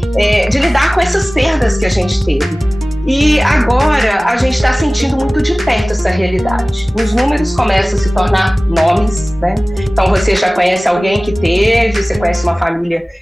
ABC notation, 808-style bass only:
X:1
M:4/4
L:1/16
Q:1/4=151
K:Ab
V:1 name="808-style bass" clef=bass
B,,,3 B,,,2 B,,,6- B,,, B,,,2 B,,,2 | A,,,3 A,,2 A,,,3 A,,2 A,,,6 | A,,,2 A,, A,,,2 A,,,4 z3 C,,2 A,,,2 | B,,,2 F,, B,,,2 B,,,4- B,,, B,,,3 F,,3/2 B,,,3/2 |
B,,,3 B,,,2 B,,,6- B,,, B,,,2 B,,,2 | A,,,3 A,,2 A,,,3 A,,2 A,,,6 | A,,,2 A,, A,,,2 A,,,3 z8 | B,,,2 F,, B,,,2 B,,,4- B,,, B,,,3 F,,3/2 B,,,3/2 |]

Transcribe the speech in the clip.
É, de lidar com essas perdas que a gente teve. E agora a gente está sentindo muito de perto essa realidade. Os números começam a se tornar nomes, né? Então você já conhece alguém que teve, você conhece uma família